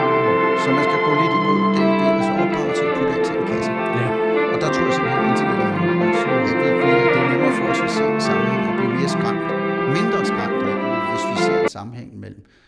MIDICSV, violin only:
0, 0, Header, 1, 2, 480
1, 0, Start_track
1, 0, Key_signature, -1, "major"
1, 0, Tempo, 597015
1, 1905, Time_signature, 4, 2, 24, 8
1, 1905, Tempo, 564440
1, 3825, Tempo, 553506
1, 7185, Tempo, 573066
1, 9846, End_track
2, 0, Start_track
2, 0, Title_t, "Violin"
2, 0, Program_c, 0, 40
2, 0, Note_on_c, 0, 84, 103
2, 1401, Note_off_c, 0, 84, 0
2, 1434, Note_on_c, 0, 76, 67
2, 1897, Note_on_c, 0, 77, 60
2, 1910, Note_off_c, 0, 76, 0
2, 2016, Note_on_c, 0, 76, 48
2, 2029, Note_off_c, 0, 77, 0
2, 2136, Note_off_c, 0, 76, 0
2, 2141, Note_on_c, 0, 74, 48
2, 2379, Note_on_c, 0, 72, 48
2, 2392, Note_off_c, 0, 74, 0
2, 2619, Note_on_c, 0, 70, 44
2, 2631, Note_off_c, 0, 72, 0
2, 2738, Note_on_c, 0, 67, 48
2, 2751, Note_off_c, 0, 70, 0
2, 2867, Note_on_c, 0, 69, 58
2, 2880, Note_off_c, 0, 67, 0
2, 3578, Note_on_c, 0, 74, 65
2, 3590, Note_off_c, 0, 69, 0
2, 3814, Note_off_c, 0, 74, 0
2, 3819, Note_on_c, 0, 72, 57
2, 4175, Note_off_c, 0, 72, 0
2, 4188, Note_on_c, 0, 70, 63
2, 4303, Note_off_c, 0, 70, 0
2, 4310, Note_on_c, 0, 69, 62
2, 4380, Note_off_c, 0, 69, 0
2, 4554, Note_on_c, 0, 67, 64
2, 4792, Note_on_c, 0, 65, 68
2, 4805, Note_off_c, 0, 67, 0
2, 4903, Note_off_c, 0, 65, 0
2, 4908, Note_on_c, 0, 67, 70
2, 4953, Note_off_c, 0, 67, 0
2, 5024, Note_on_c, 0, 69, 75
2, 5144, Note_on_c, 0, 70, 71
2, 5157, Note_off_c, 0, 69, 0
2, 5273, Note_on_c, 0, 72, 71
2, 5286, Note_off_c, 0, 70, 0
2, 5747, Note_on_c, 0, 77, 84
2, 5760, Note_off_c, 0, 72, 0
2, 5977, Note_off_c, 0, 77, 0
2, 5982, Note_on_c, 0, 74, 68
2, 6097, Note_off_c, 0, 74, 0
2, 6106, Note_on_c, 0, 70, 63
2, 6223, Note_on_c, 0, 72, 70
2, 6236, Note_off_c, 0, 70, 0
2, 6331, Note_off_c, 0, 72, 0
2, 6336, Note_on_c, 0, 69, 64
2, 6385, Note_off_c, 0, 69, 0
2, 6461, Note_on_c, 0, 70, 65
2, 6531, Note_off_c, 0, 70, 0
2, 6702, Note_on_c, 0, 69, 69
2, 7407, Note_off_c, 0, 69, 0
2, 7412, Note_on_c, 0, 67, 48
2, 7534, Note_on_c, 0, 65, 48
2, 7547, Note_off_c, 0, 67, 0
2, 7650, Note_off_c, 0, 65, 0
2, 7655, Note_on_c, 0, 64, 54
2, 8251, Note_on_c, 0, 67, 48
2, 8263, Note_off_c, 0, 64, 0
2, 8378, Note_on_c, 0, 65, 47
2, 8391, Note_off_c, 0, 67, 0
2, 8490, Note_off_c, 0, 65, 0
2, 8495, Note_on_c, 0, 67, 42
2, 8545, Note_off_c, 0, 67, 0
2, 8624, Note_on_c, 0, 69, 52
2, 8747, Note_on_c, 0, 70, 50
2, 8760, Note_off_c, 0, 69, 0
2, 8865, Note_on_c, 0, 72, 49
2, 8878, Note_off_c, 0, 70, 0
2, 8984, Note_off_c, 0, 72, 0
2, 8989, Note_on_c, 0, 74, 45
2, 9036, Note_off_c, 0, 74, 0
2, 9100, Note_on_c, 0, 76, 60
2, 9580, Note_on_c, 0, 77, 75
2, 9592, Note_off_c, 0, 76, 0
2, 9812, Note_off_c, 0, 77, 0
2, 9817, Note_on_c, 0, 74, 65
2, 9846, Note_off_c, 0, 74, 0
2, 9846, End_track
0, 0, End_of_file